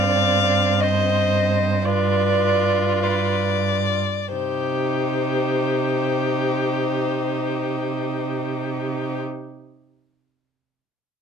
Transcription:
Already playing: G2 C4 D5 F5
0.80 C5 D#5
1.85 F4 B4 D5
3.03 B4 D5
4.32 C3 D#4 G4 C5

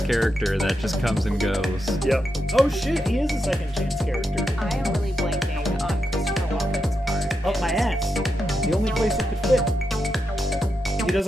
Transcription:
0.00 G1
0.13 closed hi-hat, cabasa
0.22 D3 F5, kick, closed hi-hat, cabasa
0.36 claves
0.46 G1, closed hi-hat
0.60 G3 D4 F4 A#4, cabasa, claves
0.69 finger snap, kick, snare, closed hi-hat, cabasa
0.84 mid tom, percussion blips
0.93 G1 G3, closed hi-hat
1.07 mid tom, cabasa, claves
1.17 kick, open hi-hat, cabasa
1.31 D3
1.40 G1 G3 D4 F4 A#4, closed hi-hat, claves
1.54 percussion blips, cabasa
1.64 G3, finger snap, kick, snare, closed hi-hat, cabasa
1.78 snare
1.87 G1 G3 D4 F4 A#4, closed hi-hat, mid tom, percussion blips
2.02 G3, closed hi-hat, cabasa
2.11 kick, closed hi-hat, cabasa
2.25 claves
2.34 G1 D3, closed hi-hat
2.49 snare, cabasa, claves
2.58 finger snap, kick, snare, closed hi-hat, cabasa
2.73 G3
2.82 G1, closed hi-hat
2.96 percussion blips, cabasa, claves
3.06 G3, kick, closed hi-hat, cabasa
3.29 G1, closed hi-hat, claves
3.43 D3, snare, cabasa
3.53 finger snap, kick, snare, closed hi-hat, cabasa
3.67 snare
3.77 G1 G3, closed hi-hat, percussion blips
3.91 closed hi-hat, cabasa
4.00 kick, closed hi-hat, cabasa
4.14 G3, claves
4.24 G1, closed hi-hat
4.38 G3 D4 F4 A#4, cabasa, claves
4.47 D3, finger snap, kick, snare, closed hi-hat, cabasa
4.62 mid tom, percussion blips
4.71 G1, closed hi-hat
4.85 G3, mid tom, cabasa, claves
4.95 kick, open hi-hat, cabasa
5.18 G1 G3 D4 F4 A#4, closed hi-hat, claves
5.32 percussion blips, cabasa
5.42 finger snap, kick, snare, closed hi-hat, cabasa
5.56 D3, snare
5.65 G1 G3 D4 F4 A#4, closed hi-hat, mid tom, percussion blips
5.80 closed hi-hat, cabasa
5.89 G3, kick, closed hi-hat, cabasa
6.03 claves
6.12 G1 G3 D4 F4 A#4, closed hi-hat
6.27 G4, snare, cabasa, claves
6.36 A3, finger snap, kick, snare, closed hi-hat, cabasa
6.50 G3 A3 D4 F4 A#4
6.60 G1 G3, closed hi-hat
6.74 percussion blips, cabasa, claves
6.84 kick, closed hi-hat, cabasa
7.07 G1 G3, closed hi-hat, open hi-hat, claves
7.21 snare, cabasa
7.30 finger snap, kick, snare, closed hi-hat, cabasa
7.45 G3, snare
7.55 G1, closed hi-hat, open hi-hat, percussion blips
7.69 closed hi-hat, cabasa
7.78 A3, kick, closed hi-hat, cabasa
7.92 claves
8.02 G1, closed hi-hat, open hi-hat
8.16 G3 D4 F4 A#4, cabasa, claves
8.25 finger snap, kick, snare, closed hi-hat, cabasa
8.39 mid tom, percussion blips
8.49 G1 G3, closed hi-hat, open hi-hat
8.63 mid tom, cabasa, claves
8.73 kick, open hi-hat, cabasa
8.87 A3
8.96 G1 G3 D4 F4 A#4, closed hi-hat, open hi-hat, claves
9.10 percussion blips, cabasa
9.19 G3, finger snap, kick, snare, closed hi-hat, cabasa
9.34 snare
9.43 G1 G3 D4 F4 A#4, closed hi-hat, mid tom, open hi-hat, percussion blips
9.58 G3, closed hi-hat, cabasa
9.67 kick, closed hi-hat, cabasa
9.81 claves
9.91 G1 A3, closed hi-hat, open hi-hat
10.04 snare, cabasa, claves
10.14 finger snap, kick, snare, closed hi-hat, cabasa
10.28 G3
10.38 G1, closed hi-hat, open hi-hat
10.52 percussion blips, cabasa, claves
10.62 G3, kick, closed hi-hat, cabasa
10.85 G1, closed hi-hat, open hi-hat, claves
10.99 A3, snare, cabasa
11.09 finger snap, kick, snare, closed hi-hat, cabasa

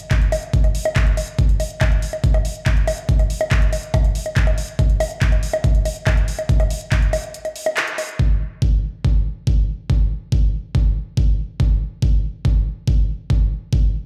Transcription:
0.00 closed hi-hat
0.11 kick, clap, closed hi-hat, high bongo
0.22 closed hi-hat
0.32 open hi-hat, high bongo
0.43 closed hi-hat
0.53 kick, closed hi-hat
0.64 closed hi-hat, high bongo
0.75 open hi-hat
0.85 closed hi-hat, high bongo
0.96 kick, clap, closed hi-hat
1.07 closed hi-hat
1.17 open hi-hat, high bongo
1.39 kick, closed hi-hat
1.49 closed hi-hat
1.60 open hi-hat, high bongo
1.70 closed hi-hat
1.81 kick, clap, closed hi-hat, high bongo
1.92 closed hi-hat
2.02 open hi-hat
2.13 closed hi-hat, high bongo
2.24 kick, closed hi-hat
2.34 closed hi-hat, high bongo
2.45 open hi-hat
2.56 closed hi-hat
2.66 kick, clap, closed hi-hat, high bongo
2.77 closed hi-hat
2.87 open hi-hat, high bongo
2.98 closed hi-hat
3.09 kick, closed hi-hat
3.19 closed hi-hat, high bongo
3.30 open hi-hat
3.41 closed hi-hat, high bongo
3.51 kick, clap, closed hi-hat
3.62 closed hi-hat
3.73 open hi-hat, high bongo
3.83 closed hi-hat
3.94 kick, closed hi-hat, high bongo
4.04 closed hi-hat
4.15 open hi-hat
4.26 closed hi-hat, high bongo
4.36 kick, clap, closed hi-hat
4.47 closed hi-hat, high bongo
4.58 open hi-hat
4.68 closed hi-hat
4.79 kick, closed hi-hat, high bongo
4.90 closed hi-hat
5.00 open hi-hat, high bongo
5.11 closed hi-hat
5.22 kick, clap, closed hi-hat
5.32 closed hi-hat, high bongo
5.43 open hi-hat
5.53 closed hi-hat, high bongo
5.64 kick, closed hi-hat
5.75 closed hi-hat
5.85 open hi-hat, high bongo
5.96 closed hi-hat
6.07 kick, clap, closed hi-hat, high bongo
6.17 closed hi-hat
6.28 open hi-hat
6.39 closed hi-hat, high bongo
6.49 kick, closed hi-hat
6.60 closed hi-hat, high bongo
6.70 open hi-hat
6.81 closed hi-hat
6.92 kick, clap, closed hi-hat, high bongo
7.02 closed hi-hat
7.13 open hi-hat, high bongo
7.24 closed hi-hat
7.34 closed hi-hat
7.45 closed hi-hat, high bongo
7.56 open hi-hat
7.66 closed hi-hat, high bongo
7.77 clap, closed hi-hat
7.87 closed hi-hat
7.98 open hi-hat, high bongo
8.09 closed hi-hat
8.19 kick
8.62 kick
9.05 kick
9.47 kick
9.90 kick
10.32 kick
10.75 kick
11.17 kick
11.60 kick
12.02 kick
12.45 kick
12.88 kick
13.30 kick
13.73 kick

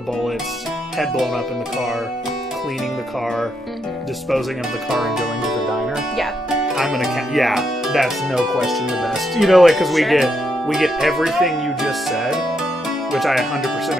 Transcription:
Already playing: F#2
0.12 A3 B3 D#4
0.39 F#4
0.65 E3 E4
0.93 F#4
1.17 B3 E4 G4
1.66 G4
1.71 B2 F#4
2.23 B3 E4 F#4 G4
2.51 E4
2.78 A2 D4
3.30 A3 E4 C#5
3.83 E2
4.36 A3 C#4 E4
4.64 D4 F#4
4.89 D3 A3 E4
5.16 D4 F#4
5.41 A3 D4 E4 F#4
5.95 A2 D4 F#4
6.48 A3 D4 F#4
6.68 G4 B4
6.75 F#4 A4
7.01 B2 D#4 G4
7.54 B3 D#4 F#4
7.84 E4 G4
8.02 G4 B4
8.08 F#2 F#4 A4
8.37 G4 B4
8.60 B3 D#4 F#4 A4
8.88 E4 G4
9.13 E3 F#4 A4
9.41 E4 G4
9.65 G3 E4 F#4 A4
10.19 B2 E4 G4
10.72 E4 F#4 G4
11.00 C#4 E4
11.25 A2 C#4 F#4
11.77 A3 C#4 E4 G4
12.06 D4 F#4
12.31 E2 C#4 E4
12.59 B3 D4
12.84 A3 C#4 E4
13.11 E4 G4
13.37 D3 D4 F#4
13.64 E4 G4
13.91 A3 D4 F#4

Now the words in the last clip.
bullets, head blown up in the car, cleaning the car, disposing of the car, and going to the diner. Yeah, I'm gonna count. Yeah, that's no question the best. You know, like because we Sure. get we get everything you just said, which I 100%